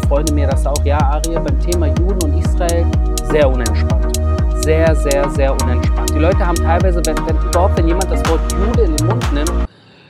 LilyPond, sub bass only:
\new Staff \with { instrumentName = "Sub bass" } { \clef bass \time 4/4 \key ees \minor \tempo 4 = 124 r8 ees,8 r8 ees,8 r8 ees,,8 r8 ees,8 | r8 ees,8 r8 ees,8 r8 ees,,8 r8 ees,8 | r8 ees,8 r8 ees,8 r8 ees,,8 r8 ees,8 | r8 ees,8 r8 ees,8 r8 ees,,8 r8 ees,8 |
r8 bes,,8 r8 bes,,8 r8 bes,8 r8 bes,,8 | }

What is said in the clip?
Freunde mir das auch, ja, Arie, beim Thema Juden und Israel sehr unentspannt sehr, sehr, sehr unentspannt. Die Leute haben teilweise, wenn, wenn überhaupt, wenn jemand das Wort Jude in den Mund nimmt,